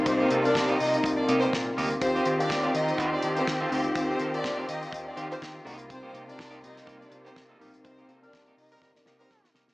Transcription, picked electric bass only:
X:1
M:4/4
L:1/16
Q:"Swing 16ths" 1/4=123
K:Cm
V:1 name="Picked electric bass" clef=bass
C,,2 C,2 C,,2 C,2 C,,2 C,2 B,,2 D,,2 | E,,2 E,2 E,,2 E,2 E,,2 E,2 E,2 D,,2 | E,,2 E,2 E,,2 E,2 E,,2 E,2 E,2 C,,2- | C,,2 C,2 C,,2 C,2 C,,2 C,2 C,2 =B,,,2 |
C,,2 C,2 C,,2 C,2 G,,,2 C,2 C,, C, C,, C, |]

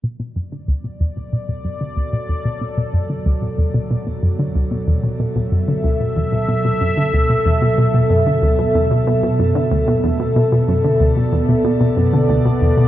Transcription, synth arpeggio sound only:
X:1
M:4/4
L:1/16
Q:1/4=93
K:Bm
V:1 name="Synth arpeggio sound" clef=bass
B,, B,, F,, D, D,, B,, E,, B,, B,, B,, F,, D, D,, B,, E,, B,, | B,, B,, F,, D, D,, B,, E,, B,, B,, B,, F,, D, D,, B,, E,, B,, | B,, B,, F,, D, D,, B,, E,, B,, B,, B,, F,, D, D,, B,, E,, B,, | B,, B,, F,, D, D,, B,, E,, B,, B,, B,, F,, D, D,, B,, E,, B,, |
B,, B,, F,, D, D,, B,, E,, B,, B,, B,, F,, D, D,, B,, E,, B,, |]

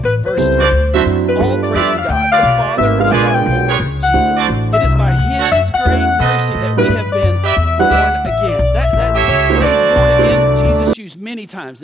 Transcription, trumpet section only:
X:1
M:4/4
L:1/8
Q:"Swing" 1/4=175
K:Dmix
V:1 name="Trumpet section"
z3 [FAcd] z [FAce] z2 | z2 [=FGBd] z2 [FGBd]3 | z2 [^E^GBd] z2 [EGB^c] z2 | z [FAcd] z4 z [FA^cf] |
z4 [ABc^d]3 z | z3 [GBde] z2 [GBde] z | z4 z [GA^ce]3 | [FAcd]4- [FAcd] z3 |]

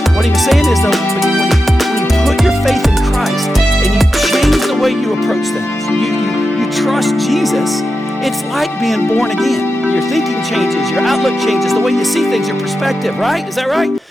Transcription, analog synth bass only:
X:1
M:4/4
L:1/16
Q:"Swing 16ths" 1/4=103
K:Ddor
V:1 name="Analog synth bass" clef=bass
E,,3 E,,3 z8 D,,2 | G,,,3 G,,,3 z2 G,,,3 F,,,2 z G,,, z | z16 | z16 |
z16 | z16 |]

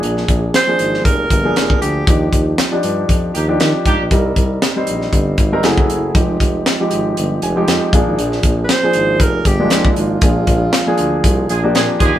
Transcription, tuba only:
X:1
M:4/4
L:1/16
Q:"Swing 16ths" 1/4=118
K:Bbmix
V:1 name="Tuba" clef=bass
B,,,2 B,,,2 z2 A,,,2 F,,,2 G,,,2 F,,,2 D,,2 | E,,2 E,,2 z2 G,,2 F,,2 E,,2 E, z A,, B,,, | C,,2 C,,2 z2 B,,,2 G,,,2 A,,,2 ^F,,,2 F,,,2 | F,,,2 F,,,2 z2 A,,,2 G,,,2 F,,,2 F,, z B,,, A,,, |
B,,,2 B,,,2 z2 A,,,2 F,,,2 G,,,2 F,,,2 A,,,2 | B,,,2 B,,,2 z2 D,,2 C,,2 B,,,2 B,, z E,, G,,, |]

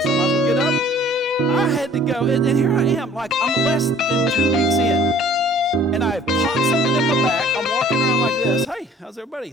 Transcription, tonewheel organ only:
X:1
M:4/4
L:1/8
Q:"Swing 16ths" 1/4=111
K:Cphr
V:1 name="Tonewheel organ"
[D,_CEF]3 z2 [D,CEF] z [D,CEF] | [C,B,D=EG]3 z2 [C,B,DEG] z [C,B,DEB] | [F,,A,CEG]3 z2 [F,,A,CEG] z [F,,A,CEB] | [C,B,D=EG]3 z2 [C,B,DEG] z [C,B,DEG] |]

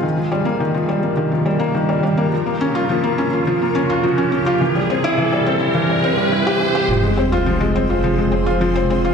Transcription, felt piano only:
X:1
M:4/4
L:1/16
Q:1/4=105
K:Fm
V:1 name="Felt piano"
E, F, G, B, E, F, G, B, E, F, G, B, E, G, G, B, | F, B, D F F, B, D F F, B, D F F, D D F | =E, G, C =E E, G, C E E, G, C G, E G G G | F, A, C F F, A, C F F, A, C F F, C C F |]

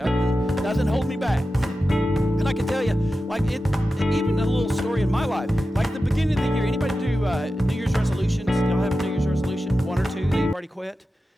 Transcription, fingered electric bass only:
X:1
M:4/4
L:1/16
Q:"Swing 16ths" 1/4=114
K:Bm
V:1 name="Fingered electric bass" clef=bass
B,,,3 z2 D,,2 z2 B,,, z B,,, z F,,, A,,, G,,, | A,,,3 z2 A,,,2 z2 A,,, z G,,, A,,, z G,,, z | A,,,3 z2 B,,,2 z2 A,,, z A,,, z F,,, G,,, A,,, | B,,,3 z2 B,,,2 z2 B,,, z A,,, B,,, z A,,, z |
B,,,3 z2 D,,2 z2 B,,, z B,,, z F,,, A,,, G,,, |]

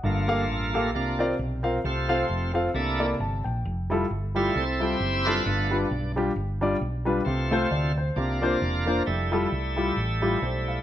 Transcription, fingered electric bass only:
X:1
M:4/4
L:1/8
Q:"Swing" 1/4=133
K:F
V:1 name="Fingered electric bass" clef=bass
G,,,2 A,,,2 C,,2 =B,,,2 | C,,2 F,,,2 C,,2 G,,, B,,, | F,,,2 G,,,2 C,,2 _G,,,2 | G,,,2 =B,,,2 G,,,2 B,,,2 |
C,,2 D,,2 C,,2 E,,,2 | F,,,2 C,,2 A,,,2 =B,,,2 |]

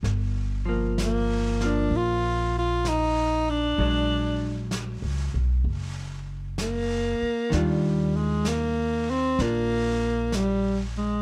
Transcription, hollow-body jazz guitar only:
X:1
M:4/4
L:1/8
Q:"Swing" 1/4=64
K:Gphr
V:1 name="Hollow-body jazz guitar"
z [F,B,]2 [F,B,]4- [F,B,] | [^F,A,D]8 | [E,DF]4 [DF]4 |]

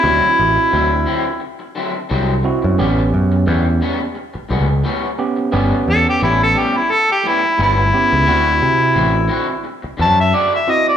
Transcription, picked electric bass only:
X:1
M:4/4
L:1/16
Q:"Swing 16ths" 1/4=87
K:D
V:1 name="Picked electric bass" clef=bass
D,, z A,,, z D,,2 z6 =C,,2 z F,, | A,,,2 F,,2 E,,2 z4 C,,2 z4 | G,,, z E,, z A,,,2 z6 G,,,2 z C,, | D,,2 =C,2 A,,,2 z4 F,,2 z4 |]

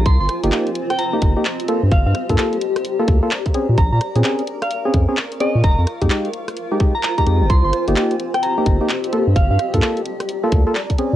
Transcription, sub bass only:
X:1
M:4/4
L:1/16
Q:"Swing 16ths" 1/4=129
K:Gphr
V:1 name="Sub bass" clef=bass
C,, G,,, z G,,, z6 G,,, z4 G,, | G,,, G,, z G,, z6 D,, z4 B,, | B,,, B,, z B,, z6 F,, z4 B,, | F,,, F,, z F,, z8 z2 F,, F,,, |
C,, G,,, z G,,, z6 G,,, z4 G,, | G,,, G,, z G,, z6 D,, z4 z |]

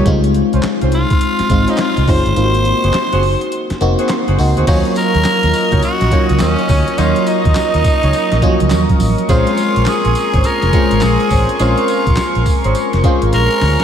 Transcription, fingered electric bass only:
X:1
M:4/4
L:1/16
Q:"Swing 16ths" 1/4=104
K:Ebdor
V:1 name="Fingered electric bass" clef=bass
D,,3 C,, z C,,2 z3 A,,, z2 C,, G,,, =G,,, | A,,,3 G,,, z G,,,2 z3 F,,, z2 G,,, D,, =D,, | E,, z2 E,, z E,, z D,, z B,,, z D,, E,, z =D,, z | E,, z2 E,, z E,, z D,, z B,,, z D,, E,, z =A,,, z |
B,,, z2 B,,, z B,,, z A,,, z F,,, z A,,, B,,, z =A,,, z | B,,, z2 B,,, z B,,, z A,,, z F,,, z A,,, B,,, z =D,, z |]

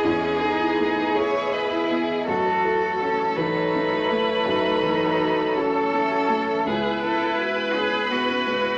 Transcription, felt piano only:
X:1
M:6/8
L:1/8
Q:3/8=55
K:F#dor
V:1 name="Felt piano"
[E,,B,] G A, G d B, | F,, E F E, C A, | F,, E, F E C A, | C,, E F E B, G, |]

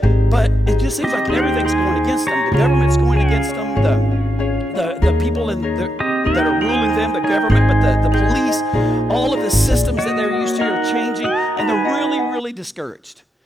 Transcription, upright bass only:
X:1
M:4/4
L:1/16
Q:"Swing" 1/4=97
K:Ab
V:1 name="Upright bass" clef=bass
A,,,8 E,,8 | D,,8 A,,,8 | E,,8 E,,8 | A,,,8 B,,,4- B,,, A,,, B,,, =D,, |
[K:Ebm] z16 |]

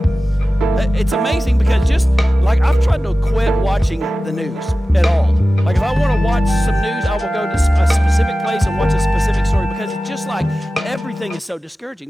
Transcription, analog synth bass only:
X:1
M:4/4
L:1/16
Q:"Swing 16ths" 1/4=84
K:Gdor
V:1 name="Analog synth bass" clef=bass
G,,,6 z2 C,,2 C,,6 | G,,,6 z4 z D,,3 G,,2 | G,,,6 z4 D,,4 z2 | G,,,6 z8 z2 |]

